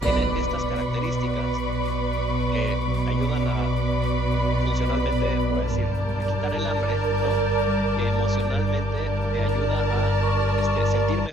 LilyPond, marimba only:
\new Staff \with { instrumentName = "Marimba" } { \clef bass \time 5/4 \key b \minor \tempo 4 = 106 b,8 b,8 b,8 b,8 b,8 b,8 b,8 b8 b,8 b8 | b,8 b,8 b,8 b,8 b,8 b,8 b,8 b8 b,8 b8 | g,8 g,8 g,8 g,8 g,8 g,8 r8 g8 g,8 g8 | g,8 g,8 g,8 g,8 g,8 g,8 g,8 g8 g,8 g8 | }